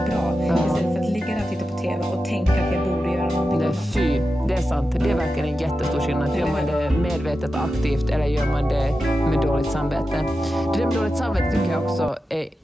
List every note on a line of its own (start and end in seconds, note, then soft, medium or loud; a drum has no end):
0.00 1.15 F3 medium
0.00 1.15 B3 medium
0.00 0.72 D4 loud
0.11 0.71 D2 medium
0.11 kick soft
0.11 open hi-hat soft
0.55 snare medium
0.74 1.34 F#2 medium
0.74 cross-stick medium
0.74 closed hi-hat medium
1.18 2.43 B3 medium
1.18 2.43 D4 medium
1.18 2.43 F4 medium
1.18 open hi-hat soft
1.39 2.62 G2 medium
1.39 kick soft
1.39 open hi-hat soft
2.02 closed hi-hat medium
2.46 3.70 B3 medium
2.46 3.70 D4 medium
2.46 3.70 G4 loud
2.46 kick medium
2.46 crash medium
2.66 3.47 D2 medium
3.30 cross-stick medium
3.30 closed hi-hat medium
3.51 3.71 G2 medium
3.72 3.91 G#2 medium
3.72 open hi-hat soft
3.93 5.16 B1 medium
3.93 4.33 F3 medium
3.93 4.33 B3 medium
3.93 4.33 D4 medium
3.93 4.15 F4 medium
3.93 kick soft
3.93 open hi-hat soft
3.97 5.18 B3 medium
3.97 4.59 D4 medium
4.40 4.48 E4 medium
4.56 4.79 D4 medium
4.56 closed hi-hat medium
5.00 5.18 F3 medium
5.00 5.18 B3 medium
5.00 5.19 D4 medium
5.00 5.16 E4 medium
5.00 open hi-hat soft
5.20 6.43 D2 medium
5.20 6.44 B3 medium
5.20 5.67 D4 medium
5.20 5.22 E4 medium
5.20 5.41 F4 medium
5.20 kick soft
5.20 open hi-hat soft
5.68 6.88 D4 medium
5.68 6.45 F4 medium
5.68 6.88 A4 loud
5.83 6.23 F3 medium
5.83 6.23 B3 medium
5.83 6.23 D4 medium
5.83 cross-stick medium
5.83 closed hi-hat medium
6.26 open hi-hat soft
6.46 7.70 D2 medium
6.46 kick soft
6.46 open hi-hat soft
6.90 7.49 D3 medium
6.90 7.49 A3 medium
6.90 7.49 C4 medium
6.90 7.50 F#4 medium
6.90 kick medium
7.10 closed hi-hat medium
7.53 8.33 D3 medium
7.53 8.34 A3 medium
7.53 8.34 C4 medium
7.53 8.34 F#4 medium
7.53 open hi-hat soft
7.73 8.97 A1 medium
7.73 kick soft
7.73 open hi-hat soft
8.37 8.98 A3 medium
8.37 8.98 C4 medium
8.37 cross-stick medium
8.37 closed hi-hat medium
8.43 8.99 F#4 medium
8.80 open hi-hat soft
9.00 9.60 A1 medium
9.00 10.79 G3 medium
9.00 10.79 C#4 medium
9.00 10.79 E4 medium
9.00 9.03 F#4 medium
9.00 kick soft
9.00 open hi-hat soft
9.04 10.10 C#4 medium
9.04 10.11 E4 medium
9.04 9.68 G4 loud
9.64 10.24 G1 medium
9.64 10.06 A4 medium
9.64 closed hi-hat medium
10.07 11.32 C#4 medium
10.07 open hi-hat soft
10.11 11.33 E4 medium
10.11 10.89 G4 loud
10.27 11.51 E2 medium
10.27 kick soft
10.27 open hi-hat soft
10.91 cross-stick medium
10.91 snare soft
10.91 closed hi-hat medium
11.35 11.96 F4 loud
11.35 kick medium
11.39 12.08 B3 medium
11.39 12.08 D4 medium
11.55 12.08 G2 medium
11.55 12.08 F3 medium
11.55 12.08 B3 medium
11.55 12.08 D4 medium
11.55 kick soft
11.55 open hi-hat soft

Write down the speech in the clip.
bra. Ja. Istället för att ligga där och titta på TV och tänka att jag borde göra någonting Nej, annat. fy. Det är sant. Det är verkligen en jättestor skillnad. Gör man det medvetet och aktivt eller gör man det med dåligt samvete? Det där med dåligt samvete tycker jag också är,